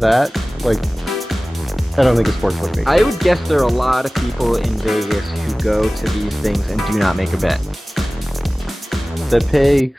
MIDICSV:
0, 0, Header, 1, 4, 480
1, 0, Start_track
1, 0, Tempo, 476190
1, 842, Time_signature, 4, 2, 24, 8
1, 9884, End_track
2, 0, Start_track
2, 0, Title_t, "Synth stab"
2, 0, Program_c, 0, 62
2, 1081, Note_on_c, 0, 59, 82
2, 1081, Note_on_c, 0, 64, 75
2, 1081, Note_on_c, 0, 67, 91
2, 1196, Note_off_c, 0, 59, 0
2, 1196, Note_off_c, 0, 64, 0
2, 1196, Note_off_c, 0, 67, 0
2, 2041, Note_on_c, 0, 59, 74
2, 2041, Note_on_c, 0, 64, 68
2, 2041, Note_on_c, 0, 67, 84
2, 2156, Note_off_c, 0, 59, 0
2, 2156, Note_off_c, 0, 64, 0
2, 2156, Note_off_c, 0, 67, 0
2, 3001, Note_on_c, 0, 59, 94
2, 3001, Note_on_c, 0, 64, 81
2, 3001, Note_on_c, 0, 67, 100
2, 3116, Note_off_c, 0, 59, 0
2, 3116, Note_off_c, 0, 64, 0
2, 3116, Note_off_c, 0, 67, 0
2, 4921, Note_on_c, 0, 59, 82
2, 4921, Note_on_c, 0, 64, 75
2, 4921, Note_on_c, 0, 67, 86
2, 5036, Note_off_c, 0, 59, 0
2, 5036, Note_off_c, 0, 64, 0
2, 5036, Note_off_c, 0, 67, 0
2, 5881, Note_on_c, 0, 59, 79
2, 5881, Note_on_c, 0, 64, 68
2, 5881, Note_on_c, 0, 67, 83
2, 5996, Note_off_c, 0, 59, 0
2, 5996, Note_off_c, 0, 64, 0
2, 5996, Note_off_c, 0, 67, 0
2, 6841, Note_on_c, 0, 59, 93
2, 6841, Note_on_c, 0, 64, 78
2, 6841, Note_on_c, 0, 67, 97
2, 6956, Note_off_c, 0, 59, 0
2, 6956, Note_off_c, 0, 64, 0
2, 6956, Note_off_c, 0, 67, 0
2, 9884, End_track
3, 0, Start_track
3, 0, Title_t, "Wobble bass"
3, 0, Program_c, 1, 39
3, 0, Note_on_c, 1, 31, 96
3, 104, Note_off_c, 1, 31, 0
3, 360, Note_on_c, 1, 28, 100
3, 584, Note_off_c, 1, 28, 0
3, 600, Note_on_c, 1, 28, 99
3, 1064, Note_off_c, 1, 28, 0
3, 1320, Note_on_c, 1, 40, 101
3, 1784, Note_off_c, 1, 40, 0
3, 1800, Note_on_c, 1, 40, 100
3, 2024, Note_off_c, 1, 40, 0
3, 2040, Note_on_c, 1, 28, 95
3, 2263, Note_off_c, 1, 28, 0
3, 2280, Note_on_c, 1, 28, 99
3, 2503, Note_off_c, 1, 28, 0
3, 2521, Note_on_c, 1, 40, 98
3, 2744, Note_off_c, 1, 40, 0
3, 2761, Note_on_c, 1, 28, 93
3, 3112, Note_off_c, 1, 28, 0
3, 3373, Note_on_c, 1, 40, 98
3, 3592, Note_off_c, 1, 40, 0
3, 3613, Note_on_c, 1, 31, 102
3, 3944, Note_off_c, 1, 31, 0
3, 4201, Note_on_c, 1, 28, 100
3, 4424, Note_off_c, 1, 28, 0
3, 4440, Note_on_c, 1, 28, 100
3, 4903, Note_off_c, 1, 28, 0
3, 5161, Note_on_c, 1, 40, 103
3, 5624, Note_off_c, 1, 40, 0
3, 5641, Note_on_c, 1, 28, 97
3, 6104, Note_off_c, 1, 28, 0
3, 6121, Note_on_c, 1, 28, 98
3, 6344, Note_off_c, 1, 28, 0
3, 6360, Note_on_c, 1, 38, 100
3, 6472, Note_off_c, 1, 38, 0
3, 6492, Note_on_c, 1, 28, 98
3, 6583, Note_off_c, 1, 28, 0
3, 6601, Note_on_c, 1, 28, 102
3, 6952, Note_off_c, 1, 28, 0
3, 7212, Note_on_c, 1, 40, 105
3, 7431, Note_off_c, 1, 40, 0
3, 7453, Note_on_c, 1, 31, 98
3, 7784, Note_off_c, 1, 31, 0
3, 8041, Note_on_c, 1, 28, 96
3, 8264, Note_off_c, 1, 28, 0
3, 8281, Note_on_c, 1, 28, 95
3, 8744, Note_off_c, 1, 28, 0
3, 9001, Note_on_c, 1, 40, 98
3, 9464, Note_off_c, 1, 40, 0
3, 9481, Note_on_c, 1, 29, 102
3, 9832, Note_off_c, 1, 29, 0
3, 9852, Note_on_c, 1, 40, 93
3, 9884, Note_off_c, 1, 40, 0
3, 9884, End_track
4, 0, Start_track
4, 0, Title_t, "Drums"
4, 13, Note_on_c, 9, 42, 55
4, 17, Note_on_c, 9, 69, 34
4, 114, Note_off_c, 9, 42, 0
4, 114, Note_on_c, 9, 42, 66
4, 115, Note_on_c, 9, 38, 47
4, 118, Note_off_c, 9, 69, 0
4, 121, Note_on_c, 9, 46, 106
4, 215, Note_off_c, 9, 38, 0
4, 215, Note_off_c, 9, 42, 0
4, 222, Note_off_c, 9, 46, 0
4, 251, Note_on_c, 9, 38, 45
4, 253, Note_on_c, 9, 42, 68
4, 257, Note_on_c, 9, 69, 67
4, 352, Note_off_c, 9, 38, 0
4, 354, Note_off_c, 9, 42, 0
4, 357, Note_on_c, 9, 42, 93
4, 358, Note_off_c, 9, 69, 0
4, 358, Note_on_c, 9, 38, 127
4, 361, Note_on_c, 9, 36, 127
4, 365, Note_on_c, 9, 69, 57
4, 366, Note_off_c, 9, 38, 0
4, 366, Note_on_c, 9, 38, 127
4, 458, Note_off_c, 9, 42, 0
4, 462, Note_off_c, 9, 36, 0
4, 466, Note_off_c, 9, 69, 0
4, 467, Note_off_c, 9, 38, 0
4, 494, Note_on_c, 9, 42, 53
4, 498, Note_on_c, 9, 69, 33
4, 594, Note_off_c, 9, 42, 0
4, 598, Note_off_c, 9, 69, 0
4, 601, Note_on_c, 9, 46, 113
4, 604, Note_on_c, 9, 42, 66
4, 702, Note_off_c, 9, 46, 0
4, 705, Note_off_c, 9, 42, 0
4, 733, Note_on_c, 9, 42, 65
4, 737, Note_on_c, 9, 69, 66
4, 834, Note_off_c, 9, 42, 0
4, 838, Note_off_c, 9, 69, 0
4, 841, Note_on_c, 9, 36, 121
4, 841, Note_on_c, 9, 42, 91
4, 845, Note_on_c, 9, 69, 56
4, 941, Note_off_c, 9, 36, 0
4, 942, Note_off_c, 9, 42, 0
4, 946, Note_off_c, 9, 69, 0
4, 974, Note_on_c, 9, 42, 35
4, 976, Note_on_c, 9, 38, 52
4, 978, Note_on_c, 9, 69, 34
4, 1075, Note_off_c, 9, 42, 0
4, 1077, Note_off_c, 9, 38, 0
4, 1079, Note_off_c, 9, 69, 0
4, 1079, Note_on_c, 9, 38, 64
4, 1082, Note_on_c, 9, 42, 70
4, 1082, Note_on_c, 9, 46, 115
4, 1180, Note_off_c, 9, 38, 0
4, 1183, Note_off_c, 9, 42, 0
4, 1183, Note_off_c, 9, 46, 0
4, 1210, Note_on_c, 9, 38, 47
4, 1214, Note_on_c, 9, 42, 67
4, 1218, Note_on_c, 9, 69, 68
4, 1311, Note_off_c, 9, 38, 0
4, 1315, Note_off_c, 9, 42, 0
4, 1319, Note_off_c, 9, 69, 0
4, 1319, Note_on_c, 9, 38, 123
4, 1321, Note_on_c, 9, 36, 126
4, 1322, Note_on_c, 9, 42, 94
4, 1324, Note_off_c, 9, 38, 0
4, 1324, Note_on_c, 9, 38, 106
4, 1326, Note_on_c, 9, 69, 59
4, 1421, Note_off_c, 9, 36, 0
4, 1423, Note_off_c, 9, 42, 0
4, 1425, Note_off_c, 9, 38, 0
4, 1427, Note_off_c, 9, 69, 0
4, 1454, Note_on_c, 9, 42, 34
4, 1458, Note_on_c, 9, 69, 31
4, 1555, Note_off_c, 9, 42, 0
4, 1559, Note_off_c, 9, 69, 0
4, 1559, Note_on_c, 9, 42, 69
4, 1561, Note_on_c, 9, 46, 110
4, 1660, Note_off_c, 9, 42, 0
4, 1662, Note_off_c, 9, 46, 0
4, 1693, Note_on_c, 9, 42, 65
4, 1697, Note_on_c, 9, 69, 66
4, 1794, Note_off_c, 9, 42, 0
4, 1798, Note_off_c, 9, 69, 0
4, 1800, Note_on_c, 9, 36, 126
4, 1803, Note_on_c, 9, 42, 91
4, 1805, Note_on_c, 9, 69, 56
4, 1901, Note_off_c, 9, 36, 0
4, 1904, Note_off_c, 9, 42, 0
4, 1906, Note_off_c, 9, 69, 0
4, 1931, Note_on_c, 9, 42, 40
4, 1933, Note_off_c, 9, 42, 0
4, 1933, Note_on_c, 9, 42, 53
4, 1937, Note_on_c, 9, 69, 32
4, 2034, Note_off_c, 9, 42, 0
4, 2038, Note_off_c, 9, 69, 0
4, 2038, Note_on_c, 9, 42, 62
4, 2040, Note_on_c, 9, 36, 61
4, 2041, Note_on_c, 9, 46, 110
4, 2139, Note_off_c, 9, 42, 0
4, 2141, Note_off_c, 9, 36, 0
4, 2142, Note_off_c, 9, 46, 0
4, 2173, Note_on_c, 9, 42, 64
4, 2177, Note_on_c, 9, 69, 67
4, 2274, Note_off_c, 9, 42, 0
4, 2278, Note_off_c, 9, 69, 0
4, 2278, Note_on_c, 9, 38, 123
4, 2280, Note_on_c, 9, 36, 122
4, 2283, Note_on_c, 9, 42, 83
4, 2285, Note_on_c, 9, 69, 60
4, 2379, Note_off_c, 9, 38, 0
4, 2381, Note_off_c, 9, 36, 0
4, 2384, Note_off_c, 9, 42, 0
4, 2386, Note_off_c, 9, 69, 0
4, 2410, Note_on_c, 9, 38, 53
4, 2414, Note_on_c, 9, 42, 50
4, 2418, Note_on_c, 9, 69, 33
4, 2511, Note_off_c, 9, 38, 0
4, 2514, Note_off_c, 9, 42, 0
4, 2518, Note_off_c, 9, 69, 0
4, 2522, Note_on_c, 9, 46, 111
4, 2529, Note_on_c, 9, 42, 72
4, 2622, Note_off_c, 9, 46, 0
4, 2630, Note_off_c, 9, 42, 0
4, 2653, Note_on_c, 9, 42, 63
4, 2657, Note_on_c, 9, 69, 65
4, 2754, Note_off_c, 9, 42, 0
4, 2757, Note_on_c, 9, 42, 89
4, 2758, Note_off_c, 9, 69, 0
4, 2761, Note_on_c, 9, 36, 118
4, 2765, Note_on_c, 9, 69, 58
4, 2858, Note_off_c, 9, 42, 0
4, 2861, Note_off_c, 9, 36, 0
4, 2866, Note_off_c, 9, 69, 0
4, 2893, Note_on_c, 9, 42, 38
4, 2897, Note_on_c, 9, 69, 36
4, 2994, Note_off_c, 9, 42, 0
4, 2998, Note_off_c, 9, 69, 0
4, 3001, Note_on_c, 9, 46, 112
4, 3006, Note_on_c, 9, 42, 77
4, 3102, Note_off_c, 9, 46, 0
4, 3107, Note_off_c, 9, 42, 0
4, 3133, Note_on_c, 9, 42, 68
4, 3137, Note_on_c, 9, 69, 72
4, 3138, Note_off_c, 9, 42, 0
4, 3138, Note_on_c, 9, 42, 48
4, 3238, Note_off_c, 9, 69, 0
4, 3239, Note_off_c, 9, 42, 0
4, 3239, Note_on_c, 9, 38, 122
4, 3241, Note_on_c, 9, 36, 124
4, 3241, Note_on_c, 9, 42, 83
4, 3243, Note_off_c, 9, 38, 0
4, 3243, Note_on_c, 9, 38, 127
4, 3245, Note_on_c, 9, 69, 62
4, 3342, Note_off_c, 9, 36, 0
4, 3342, Note_off_c, 9, 42, 0
4, 3344, Note_off_c, 9, 38, 0
4, 3346, Note_off_c, 9, 69, 0
4, 3374, Note_on_c, 9, 38, 37
4, 3377, Note_on_c, 9, 69, 34
4, 3475, Note_off_c, 9, 38, 0
4, 3477, Note_on_c, 9, 42, 67
4, 3478, Note_off_c, 9, 69, 0
4, 3481, Note_on_c, 9, 46, 105
4, 3578, Note_off_c, 9, 42, 0
4, 3582, Note_off_c, 9, 46, 0
4, 3613, Note_on_c, 9, 42, 66
4, 3617, Note_on_c, 9, 69, 69
4, 3714, Note_off_c, 9, 42, 0
4, 3718, Note_off_c, 9, 69, 0
4, 3721, Note_on_c, 9, 36, 127
4, 3724, Note_on_c, 9, 42, 100
4, 3725, Note_on_c, 9, 69, 57
4, 3822, Note_off_c, 9, 36, 0
4, 3825, Note_off_c, 9, 42, 0
4, 3826, Note_off_c, 9, 69, 0
4, 3853, Note_on_c, 9, 42, 51
4, 3857, Note_on_c, 9, 69, 35
4, 3953, Note_off_c, 9, 42, 0
4, 3957, Note_off_c, 9, 69, 0
4, 3960, Note_on_c, 9, 46, 103
4, 3963, Note_on_c, 9, 42, 64
4, 3964, Note_on_c, 9, 38, 53
4, 4061, Note_off_c, 9, 46, 0
4, 4064, Note_off_c, 9, 38, 0
4, 4064, Note_off_c, 9, 42, 0
4, 4092, Note_on_c, 9, 42, 67
4, 4096, Note_on_c, 9, 69, 74
4, 4098, Note_on_c, 9, 38, 51
4, 4193, Note_off_c, 9, 42, 0
4, 4195, Note_on_c, 9, 42, 87
4, 4197, Note_off_c, 9, 38, 0
4, 4197, Note_off_c, 9, 69, 0
4, 4197, Note_on_c, 9, 38, 119
4, 4201, Note_on_c, 9, 36, 127
4, 4204, Note_on_c, 9, 69, 59
4, 4205, Note_off_c, 9, 38, 0
4, 4205, Note_on_c, 9, 38, 122
4, 4295, Note_off_c, 9, 42, 0
4, 4301, Note_off_c, 9, 36, 0
4, 4305, Note_off_c, 9, 69, 0
4, 4306, Note_off_c, 9, 38, 0
4, 4332, Note_on_c, 9, 42, 52
4, 4336, Note_on_c, 9, 69, 34
4, 4433, Note_off_c, 9, 42, 0
4, 4436, Note_on_c, 9, 42, 65
4, 4437, Note_off_c, 9, 69, 0
4, 4440, Note_on_c, 9, 46, 105
4, 4537, Note_off_c, 9, 42, 0
4, 4541, Note_off_c, 9, 46, 0
4, 4571, Note_on_c, 9, 42, 63
4, 4576, Note_on_c, 9, 69, 65
4, 4672, Note_off_c, 9, 42, 0
4, 4676, Note_off_c, 9, 69, 0
4, 4676, Note_on_c, 9, 42, 95
4, 4681, Note_on_c, 9, 36, 118
4, 4684, Note_on_c, 9, 69, 61
4, 4777, Note_off_c, 9, 42, 0
4, 4781, Note_off_c, 9, 36, 0
4, 4785, Note_off_c, 9, 69, 0
4, 4812, Note_on_c, 9, 42, 36
4, 4816, Note_on_c, 9, 69, 36
4, 4818, Note_on_c, 9, 38, 51
4, 4913, Note_off_c, 9, 42, 0
4, 4917, Note_off_c, 9, 38, 0
4, 4917, Note_off_c, 9, 69, 0
4, 4917, Note_on_c, 9, 38, 59
4, 4920, Note_on_c, 9, 46, 103
4, 4922, Note_on_c, 9, 42, 63
4, 5018, Note_off_c, 9, 38, 0
4, 5021, Note_off_c, 9, 46, 0
4, 5023, Note_off_c, 9, 42, 0
4, 5052, Note_on_c, 9, 42, 69
4, 5056, Note_on_c, 9, 69, 73
4, 5059, Note_on_c, 9, 38, 49
4, 5153, Note_off_c, 9, 42, 0
4, 5157, Note_off_c, 9, 38, 0
4, 5157, Note_off_c, 9, 69, 0
4, 5157, Note_on_c, 9, 38, 127
4, 5160, Note_on_c, 9, 42, 85
4, 5161, Note_on_c, 9, 36, 116
4, 5164, Note_on_c, 9, 69, 64
4, 5166, Note_off_c, 9, 38, 0
4, 5166, Note_on_c, 9, 38, 115
4, 5261, Note_off_c, 9, 36, 0
4, 5261, Note_off_c, 9, 42, 0
4, 5265, Note_off_c, 9, 69, 0
4, 5267, Note_off_c, 9, 38, 0
4, 5292, Note_on_c, 9, 42, 36
4, 5296, Note_on_c, 9, 69, 35
4, 5393, Note_off_c, 9, 42, 0
4, 5397, Note_off_c, 9, 69, 0
4, 5401, Note_on_c, 9, 46, 102
4, 5410, Note_on_c, 9, 42, 64
4, 5501, Note_off_c, 9, 46, 0
4, 5511, Note_off_c, 9, 42, 0
4, 5533, Note_on_c, 9, 42, 65
4, 5537, Note_on_c, 9, 69, 71
4, 5634, Note_off_c, 9, 42, 0
4, 5638, Note_off_c, 9, 69, 0
4, 5641, Note_on_c, 9, 36, 116
4, 5645, Note_on_c, 9, 69, 60
4, 5646, Note_on_c, 9, 42, 97
4, 5742, Note_off_c, 9, 36, 0
4, 5746, Note_off_c, 9, 69, 0
4, 5747, Note_off_c, 9, 42, 0
4, 5773, Note_on_c, 9, 42, 55
4, 5777, Note_on_c, 9, 69, 37
4, 5778, Note_off_c, 9, 42, 0
4, 5778, Note_on_c, 9, 42, 47
4, 5878, Note_off_c, 9, 69, 0
4, 5879, Note_off_c, 9, 42, 0
4, 5880, Note_on_c, 9, 42, 69
4, 5881, Note_on_c, 9, 36, 60
4, 5881, Note_on_c, 9, 46, 104
4, 5981, Note_off_c, 9, 42, 0
4, 5982, Note_off_c, 9, 36, 0
4, 5982, Note_off_c, 9, 46, 0
4, 6013, Note_on_c, 9, 42, 70
4, 6017, Note_on_c, 9, 69, 69
4, 6113, Note_off_c, 9, 42, 0
4, 6113, Note_on_c, 9, 42, 97
4, 6118, Note_off_c, 9, 69, 0
4, 6118, Note_on_c, 9, 38, 119
4, 6119, Note_off_c, 9, 38, 0
4, 6119, Note_on_c, 9, 38, 108
4, 6121, Note_on_c, 9, 36, 121
4, 6125, Note_on_c, 9, 69, 60
4, 6214, Note_off_c, 9, 42, 0
4, 6220, Note_off_c, 9, 38, 0
4, 6222, Note_off_c, 9, 36, 0
4, 6226, Note_off_c, 9, 69, 0
4, 6251, Note_on_c, 9, 38, 49
4, 6253, Note_on_c, 9, 42, 53
4, 6257, Note_on_c, 9, 69, 36
4, 6352, Note_off_c, 9, 38, 0
4, 6354, Note_off_c, 9, 42, 0
4, 6358, Note_off_c, 9, 69, 0
4, 6358, Note_on_c, 9, 42, 71
4, 6361, Note_on_c, 9, 46, 105
4, 6459, Note_off_c, 9, 42, 0
4, 6462, Note_off_c, 9, 46, 0
4, 6493, Note_on_c, 9, 42, 66
4, 6497, Note_on_c, 9, 69, 73
4, 6594, Note_off_c, 9, 42, 0
4, 6598, Note_off_c, 9, 69, 0
4, 6601, Note_on_c, 9, 36, 119
4, 6605, Note_on_c, 9, 69, 59
4, 6606, Note_on_c, 9, 42, 89
4, 6702, Note_off_c, 9, 36, 0
4, 6706, Note_off_c, 9, 69, 0
4, 6707, Note_off_c, 9, 42, 0
4, 6733, Note_on_c, 9, 42, 40
4, 6735, Note_off_c, 9, 42, 0
4, 6735, Note_on_c, 9, 42, 51
4, 6737, Note_on_c, 9, 69, 38
4, 6836, Note_off_c, 9, 42, 0
4, 6838, Note_off_c, 9, 69, 0
4, 6841, Note_on_c, 9, 46, 104
4, 6847, Note_on_c, 9, 42, 65
4, 6942, Note_off_c, 9, 46, 0
4, 6948, Note_off_c, 9, 42, 0
4, 6973, Note_on_c, 9, 42, 70
4, 6977, Note_off_c, 9, 42, 0
4, 6977, Note_on_c, 9, 42, 40
4, 6977, Note_on_c, 9, 69, 78
4, 7077, Note_off_c, 9, 42, 0
4, 7078, Note_off_c, 9, 69, 0
4, 7078, Note_on_c, 9, 38, 127
4, 7081, Note_on_c, 9, 36, 119
4, 7083, Note_off_c, 9, 38, 0
4, 7083, Note_on_c, 9, 38, 112
4, 7083, Note_on_c, 9, 42, 97
4, 7085, Note_on_c, 9, 69, 63
4, 7182, Note_off_c, 9, 36, 0
4, 7184, Note_off_c, 9, 38, 0
4, 7184, Note_off_c, 9, 42, 0
4, 7186, Note_off_c, 9, 69, 0
4, 7216, Note_on_c, 9, 38, 38
4, 7217, Note_on_c, 9, 69, 35
4, 7317, Note_off_c, 9, 38, 0
4, 7318, Note_off_c, 9, 69, 0
4, 7321, Note_on_c, 9, 46, 97
4, 7326, Note_on_c, 9, 42, 69
4, 7422, Note_off_c, 9, 46, 0
4, 7427, Note_off_c, 9, 42, 0
4, 7453, Note_on_c, 9, 42, 73
4, 7457, Note_on_c, 9, 69, 71
4, 7554, Note_off_c, 9, 42, 0
4, 7558, Note_off_c, 9, 69, 0
4, 7561, Note_on_c, 9, 36, 116
4, 7562, Note_on_c, 9, 42, 92
4, 7565, Note_on_c, 9, 69, 59
4, 7662, Note_off_c, 9, 36, 0
4, 7663, Note_off_c, 9, 42, 0
4, 7666, Note_off_c, 9, 69, 0
4, 7693, Note_on_c, 9, 42, 58
4, 7697, Note_on_c, 9, 69, 38
4, 7794, Note_off_c, 9, 42, 0
4, 7798, Note_off_c, 9, 69, 0
4, 7798, Note_on_c, 9, 42, 74
4, 7801, Note_on_c, 9, 46, 105
4, 7806, Note_on_c, 9, 38, 55
4, 7899, Note_off_c, 9, 42, 0
4, 7902, Note_off_c, 9, 46, 0
4, 7907, Note_off_c, 9, 38, 0
4, 7932, Note_on_c, 9, 42, 68
4, 7936, Note_on_c, 9, 69, 70
4, 7937, Note_on_c, 9, 38, 47
4, 8033, Note_off_c, 9, 42, 0
4, 8037, Note_off_c, 9, 69, 0
4, 8038, Note_off_c, 9, 38, 0
4, 8038, Note_on_c, 9, 38, 127
4, 8041, Note_on_c, 9, 36, 117
4, 8041, Note_on_c, 9, 42, 100
4, 8043, Note_off_c, 9, 38, 0
4, 8043, Note_on_c, 9, 38, 123
4, 8045, Note_on_c, 9, 69, 62
4, 8142, Note_off_c, 9, 36, 0
4, 8142, Note_off_c, 9, 42, 0
4, 8144, Note_off_c, 9, 38, 0
4, 8145, Note_off_c, 9, 69, 0
4, 8173, Note_on_c, 9, 42, 57
4, 8177, Note_on_c, 9, 69, 34
4, 8274, Note_off_c, 9, 42, 0
4, 8278, Note_off_c, 9, 69, 0
4, 8281, Note_on_c, 9, 46, 105
4, 8283, Note_on_c, 9, 42, 63
4, 8382, Note_off_c, 9, 46, 0
4, 8384, Note_off_c, 9, 42, 0
4, 8413, Note_on_c, 9, 42, 73
4, 8417, Note_on_c, 9, 69, 71
4, 8514, Note_off_c, 9, 42, 0
4, 8518, Note_off_c, 9, 69, 0
4, 8521, Note_on_c, 9, 36, 115
4, 8525, Note_on_c, 9, 69, 60
4, 8527, Note_on_c, 9, 42, 92
4, 8622, Note_off_c, 9, 36, 0
4, 8626, Note_off_c, 9, 69, 0
4, 8628, Note_off_c, 9, 42, 0
4, 8651, Note_on_c, 9, 38, 48
4, 8653, Note_on_c, 9, 42, 42
4, 8657, Note_on_c, 9, 69, 35
4, 8752, Note_off_c, 9, 38, 0
4, 8754, Note_off_c, 9, 42, 0
4, 8758, Note_off_c, 9, 69, 0
4, 8759, Note_on_c, 9, 38, 64
4, 8759, Note_on_c, 9, 42, 66
4, 8761, Note_on_c, 9, 46, 103
4, 8859, Note_off_c, 9, 38, 0
4, 8860, Note_off_c, 9, 42, 0
4, 8862, Note_off_c, 9, 46, 0
4, 8893, Note_on_c, 9, 42, 75
4, 8897, Note_on_c, 9, 69, 75
4, 8898, Note_on_c, 9, 38, 45
4, 8994, Note_off_c, 9, 38, 0
4, 8994, Note_off_c, 9, 42, 0
4, 8994, Note_on_c, 9, 38, 121
4, 8998, Note_off_c, 9, 69, 0
4, 8999, Note_off_c, 9, 38, 0
4, 8999, Note_on_c, 9, 38, 127
4, 9001, Note_on_c, 9, 36, 125
4, 9005, Note_on_c, 9, 42, 89
4, 9005, Note_on_c, 9, 69, 64
4, 9099, Note_off_c, 9, 38, 0
4, 9102, Note_off_c, 9, 36, 0
4, 9106, Note_off_c, 9, 42, 0
4, 9106, Note_off_c, 9, 69, 0
4, 9137, Note_on_c, 9, 69, 35
4, 9238, Note_off_c, 9, 69, 0
4, 9241, Note_on_c, 9, 46, 103
4, 9242, Note_on_c, 9, 42, 67
4, 9342, Note_off_c, 9, 46, 0
4, 9343, Note_off_c, 9, 42, 0
4, 9373, Note_on_c, 9, 42, 73
4, 9377, Note_on_c, 9, 69, 71
4, 9474, Note_off_c, 9, 42, 0
4, 9478, Note_off_c, 9, 69, 0
4, 9480, Note_on_c, 9, 42, 99
4, 9481, Note_on_c, 9, 36, 121
4, 9485, Note_on_c, 9, 69, 60
4, 9580, Note_off_c, 9, 42, 0
4, 9582, Note_off_c, 9, 36, 0
4, 9586, Note_off_c, 9, 69, 0
4, 9613, Note_on_c, 9, 42, 60
4, 9617, Note_on_c, 9, 69, 38
4, 9619, Note_off_c, 9, 42, 0
4, 9619, Note_on_c, 9, 42, 42
4, 9718, Note_off_c, 9, 69, 0
4, 9719, Note_off_c, 9, 42, 0
4, 9719, Note_on_c, 9, 42, 69
4, 9721, Note_on_c, 9, 36, 61
4, 9721, Note_on_c, 9, 46, 106
4, 9820, Note_off_c, 9, 42, 0
4, 9821, Note_off_c, 9, 36, 0
4, 9822, Note_off_c, 9, 46, 0
4, 9852, Note_on_c, 9, 42, 70
4, 9884, Note_off_c, 9, 42, 0
4, 9884, End_track
0, 0, End_of_file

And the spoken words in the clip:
that, like, I don't think a sports book makes I sense. would guess there are a lot of people in Vegas who go to these things and do not make a bet. that pay